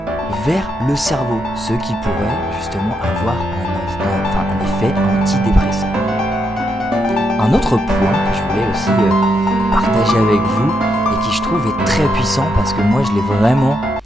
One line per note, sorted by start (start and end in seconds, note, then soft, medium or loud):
0.07 1.04 D2 medium
0.07 0.27 D5 medium
0.19 0.39 A5 medium
0.23 0.50 A2 medium
0.33 0.45 A#5 medium
0.45 0.65 A5 medium
0.57 0.70 A#5 medium
0.69 0.89 A5 medium
0.82 0.94 A#5 medium
0.94 1.14 A5 medium
1.06 2.03 D2 medium
1.06 1.26 D5 medium
1.19 1.39 A5 medium
1.23 1.49 A2 medium
1.31 1.44 A#5 medium
1.45 1.64 A5 medium
1.56 1.68 A#5 medium
1.67 1.88 A5 medium
1.81 1.93 A#5 medium
1.93 2.06 A5 medium
2.05 3.00 E1 medium
2.05 3.01 E2 medium
2.05 2.25 C#5 medium
2.17 2.37 G5 medium
2.22 2.48 E3 medium
2.30 2.42 A5 medium
2.43 2.62 G5 medium
2.54 2.67 A5 medium
2.67 2.86 G5 medium
2.79 2.91 A5 medium
2.91 3.03 G5 medium
3.03 3.98 F2 loud
3.03 3.23 D5 medium
3.16 3.36 A5 medium
3.20 3.46 F3 medium
3.28 3.40 A#5 medium
3.40 3.60 A5 medium
3.52 3.64 A#5 medium
3.65 3.94 D4 medium
3.65 3.84 A5 medium
3.76 3.89 A#5 medium
3.88 4.00 A5 medium
3.99 4.94 G1 medium
3.99 4.95 G2 loud
3.99 4.20 D5 medium
4.12 4.32 G5 medium
4.17 4.43 D3 medium
4.25 4.37 A5 loud
4.37 4.57 G5 medium
4.49 4.62 A5 medium
4.61 4.91 D4 medium
4.61 4.81 G5 medium
4.73 4.85 A5 medium
4.84 5.04 G5 medium
4.96 5.91 G2 loud
4.96 5.16 D5 loud
5.09 5.29 G5 medium
5.14 5.39 D3 medium
5.21 5.34 A5 medium
5.33 5.53 G5 loud
5.46 5.58 A5 medium
5.57 5.77 G5 loud
5.62 5.88 D4 medium
5.69 5.82 A5 medium
5.82 5.95 G5 loud
5.94 6.89 A1 medium
5.94 6.90 A2 loud
5.94 6.14 C5 medium
6.08 6.38 A3 medium
6.08 6.27 F#5 medium
6.19 6.31 G5 loud
6.32 6.51 F#5 medium
6.44 6.56 G5 medium
6.56 6.86 C4 medium
6.56 6.76 F#5 loud
6.68 6.80 G5 medium
6.80 6.93 F#5 medium
6.92 7.87 A#2 loud
6.92 7.12 D5 loud
7.05 7.24 G5 loud
7.09 7.35 G3 medium
7.16 7.29 A5 loud
7.30 7.49 G5 loud
7.42 7.54 A5 medium
7.54 7.73 G5 loud
7.58 7.84 A#3 medium
7.66 7.78 A5 medium
7.77 7.90 G5 loud
7.89 8.84 G1 loud
7.89 8.84 G2 loud
7.89 8.09 D5 loud
8.02 8.32 D3 medium
8.02 8.21 G5 loud
8.14 8.26 A5 loud
8.26 8.46 G5 loud
8.38 8.50 A5 medium
8.50 8.70 G5 loud
8.54 8.80 A#3 medium
8.62 8.74 A5 medium
8.74 8.87 G5 loud
8.87 9.81 G2 loud
8.87 9.07 E5 loud
8.98 9.18 A#5 loud
9.03 9.29 G3 medium
9.11 9.23 C6 loud
9.23 9.42 A#5 loud
9.34 9.47 C6 medium
9.47 9.77 A#3 medium
9.47 9.67 A#5 loud
9.60 9.72 C6 medium
9.72 9.84 A#5 loud
9.83 10.78 A1 loud
9.83 10.78 A2 loud
9.83 10.03 E5 loud
9.96 10.26 E3 medium
9.96 10.16 C6 medium
10.09 10.21 D6 loud
10.21 10.41 C6 medium
10.33 10.45 D6 medium
10.45 10.75 C4 medium
10.45 10.64 C6 loud
10.57 10.69 D6 medium
10.69 10.81 C6 loud
10.81 11.77 A2 loud
10.81 11.01 F5 loud
10.94 11.23 A3 medium
10.94 11.13 C6 loud
11.06 11.18 D6 loud
11.18 11.37 C6 loud
11.31 11.43 D6 medium
11.42 11.63 C6 loud
11.46 11.73 C4 medium
11.55 11.67 D6 medium
11.67 11.80 C6 medium
11.78 12.76 G1 loud
11.78 12.77 G2 loud
11.78 12.00 E5 medium
11.92 12.12 A#5 medium
11.97 12.23 G3 medium
12.05 12.17 C6 loud
12.17 12.37 A#5 medium
12.30 12.42 C6 medium
12.42 12.62 A#5 medium
12.55 12.67 C6 medium
12.67 12.80 A#5 medium
12.78 13.28 G#2 loud
12.78 12.99 F5 medium
12.91 13.12 B5 medium
13.04 13.17 C#6 loud
13.18 13.31 B5 medium
13.31 13.82 A2 loud
13.31 13.51 E5 medium
13.44 13.65 A5 medium
13.57 13.70 A#5 medium
13.71 13.83 A5 medium
13.83 13.99 D2 medium
13.83 13.99 F5 medium
13.96 13.99 A5 medium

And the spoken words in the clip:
vers le cerveau, ce qui pourrait justement avoir un, effet antidépresseur. Un autre point que je voulais aussi euh, partager avec vous et qui je trouve est très puissant parce que moi je l'ai vraiment